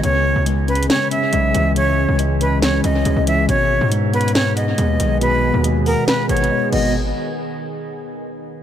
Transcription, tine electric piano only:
\new Staff \with { instrumentName = "Tine electric piano" } { \clef bass \time 4/4 \key gis \minor \tempo 4 = 139 cis4 gis8 cis'8 cis''8 cis'8 gis8 e8 | cis4 gis8 cis'8 cis''8 cis'8 gis8 e8 | b,4 gis8 b8 b'8 b8 gis8 dis8 | b,4 gis8 b8 b'8 b8 gis8 <b, dis gis b>8 |
r1 | }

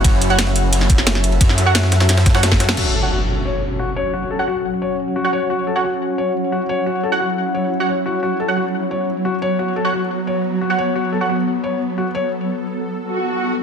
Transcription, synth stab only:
\new Staff \with { instrumentName = "Synth stab" } { \time 4/4 \key fis \minor \tempo 4 = 176 <fis' cis'' fis''>8. <fis' cis'' fis''>16 r2. | r8. <fis' cis'' fis''>16 r4. r16 <fis' cis'' fis''>16 r4 | r8. <fis' cis'' fis''>16 r2. | r8. <fis' cis'' fis''>16 r2 r16 <fis' cis'' fis''>8.~ |
<fis' cis'' fis''>8. <fis' cis'' fis''>16 r2. | r8. <fis' cis'' fis''>16 r4. r16 <fis' cis'' fis''>16 r4 | r8. <fis' cis'' fis''>16 r2. | r8. <fis' cis'' fis''>16 r2 r16 <fis' cis'' fis''>8.~ |
<fis' cis'' fis''>8. <fis' cis'' fis''>16 r2. | r1 | }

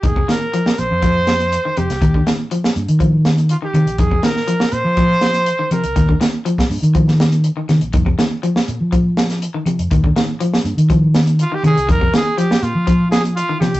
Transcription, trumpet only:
\new Staff \with { instrumentName = "Trumpet" } { \time 4/4 \key f \minor \tempo 4 = 122 aes'8 bes'4 c''2 g'8~ | g'8 r2 r8 f'16 g'8. | aes'8 bes'4 c''2 bes'8~ | bes'8 r2. r8 |
r1 | r2. f'16 g'16 aes'8 | bes'8 aes'8 g'8 f'4 aes'8 f'8 g'8 | }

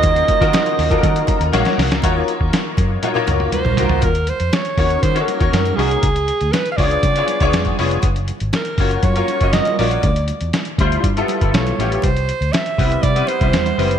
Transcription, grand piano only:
\new Staff \with { instrumentName = "Grand piano" } { \time 4/4 \key ees \dorian \tempo 4 = 120 << { r2 r8 bes''8 ges''4 | r1 | r1 | r1 |
r1 | r1 | r1 | } \\ { <bes ees' f' ges' c''>8 r16 <bes ees' f' ges' bes'>8. r16 <bes ees' f' ges' a' bes'>4 r16 <bes ees' ges' des'' f''>8. r16 | <bes ees' f' ges' des''>4. r8 <bes ees' f' ges' des''>16 <bes ees' f' ges' des''>4 r16 <bes ees' f' ges' bes'>16 r16 | r4. <bes des' ees' ges' des''>8 r16 <bes des' ees' ges' des''>16 r16 <bes des' ees' ges' des''>8 r16 <bes des' ees' ges' aes'>8 | r4. <ces' d' f' aes' des''>8 r16 <ces' d' f' aes' des''>16 r16 <ces' d' f' aes' des''>8 r16 <ces' d' f' aes' des''>8 |
r4. <bes des' f' ges' des''>8 r16 <bes des' f' ges' des''>16 r16 <bes des' f' ges' ees''>8 r16 <bes des' f' ges' des''>8 | r4. <g d' e' f' c''>8 r16 <g b e' f' a'>16 r16 <g b e' f' a'>8 r16 <g b e' f' g'>8 | r4. <g b c' e' b'>8 r16 <g b c' e' b'>16 r16 <g b c' e' b'>8 r16 <g b c' e' b'>8 | } >> }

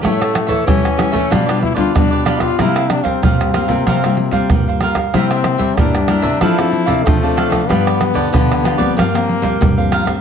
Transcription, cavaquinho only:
\new Staff \with { instrumentName = "Cavaquinho" } { \time 4/4 \key c \mixolydian \tempo 4 = 94 <g' a' cis'' e''>16 <a' cis'' e''>16 r16 <a' cis'' e''>16 <g' a' cis'' e''>8 <g' a' cis'' e''>16 <a' cis'' e''>16 <f' g' b' d''>16 <g' b' d''>16 r16 <g' b' d''>8 <g' b' d''>16 <f' g' b' d''>16 <g' b' d''>16 | <f' bes' c'' f''>16 <bes' c'' f''>16 r16 <bes' c'' f''>16 <f' bes' c'' f''>8 <f' bes' c'' f''>16 <bes' c'' f''>16 <f' bes' c'' f''>16 <bes' c'' f''>16 r16 <bes' c'' f''>8 <bes' c'' f''>16 <f' bes' c'' f''>16 <bes' c'' f''>16 | <e' bes' c'' e''>16 <bes' c'' e''>16 r16 <bes' c'' e''>16 <e' bes' c'' e''>8 <e' bes' c'' e''>16 <bes' c'' e''>16 <d' a' d'' f''>16 <a' d'' f''>16 r16 <a' d'' f''>8 <a' d'' f''>16 <d' a' d'' f''>16 <a' d'' f''>16 | <f' g' b' d''>16 <g' b' d''>16 r16 <g' b' d''>16 <f' g' b' d''>8 <f' g' b' d''>16 <g' b' d''>16 <f' bes' c'' f''>16 <bes' c'' f''>16 r16 <bes' c'' f''>8 <bes' c'' f''>16 <f' bes' c'' f''>16 <bes' c'' f''>16 | }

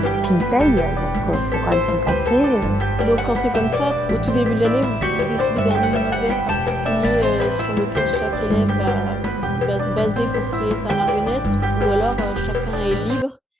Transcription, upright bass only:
\new Staff \with { instrumentName = "Upright bass" } { \clef bass \time 4/4 \key g \major \tempo 4 = 163 g,,4. e,,4. a,,4~ | a,,4. d,4. g,,4~ | g,,4. e,,4. a,,4~ | a,,4. d,4 a,,8 g,,4~ |
g,,4. e,,4. a,,4~ | a,,4. d,4 a,,8 g,,4~ | g,,4. e,,4. a,,4~ | a,,4. d,4 a,,8 g,,4~ |
g,,4. e,,4. a,,4 | }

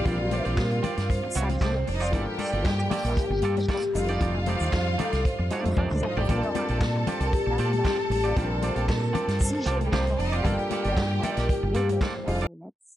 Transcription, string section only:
\new Staff \with { instrumentName = "String section" } { \time 4/4 \key f \mixolydian \tempo 4 = 115 <f' f''>2. \tuplet 3/2 { <a a'>16 <bes bes'>16 <c' c''>16 <d' d''>16 <ees' ees''>16 <f' f''>16 } | <g' g''>2. r8 <f' f''>8~ | <f' f''>2. \tuplet 3/2 { <bes bes'>16 <c' c''>16 <d' d''>16 <ees' ees''>16 <f' f''>16 <g' g''>16 } | <a' a''>1~ |
<a' a''>2~ \tuplet 3/2 { <a' a''>4 r16 <g g'>16 <a a'>16 <bes bes'>16 <c' c''>16 <d' d''>16 <ees' ees''>16 <f' f''>16 } | <g' g''>2. r8 <f' f''>8 | }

